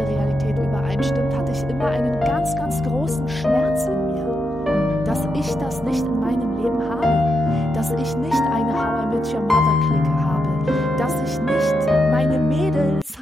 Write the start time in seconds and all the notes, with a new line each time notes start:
Already playing: F#1 C#5
0.16 C#2
0.57 A#3
0.99 C#4 C#5
1.40 F4
1.80 A#3 D#5
2.21 G#1 F5
2.65 D#2
3.08 A#3
3.44 C4 D#5
3.87 G4
4.27 A#3
4.66 G#1 D5
5.09 F2
5.48 A#3
5.87 C4
6.24 F4
6.64 A#3
7.02 D#2 F5
7.46 A#2
7.90 A#3
8.31 C#4 A#5
8.73 F4 A#5 C#6
8.79 F6 G6
9.13 A#3
9.50 D#2 C6
9.91 C#3
10.31 G#3
10.68 C#4 C5
11.08 F4
11.47 G#3 C#5
11.88 D#2 D#5
12.30 D#3
12.74 G3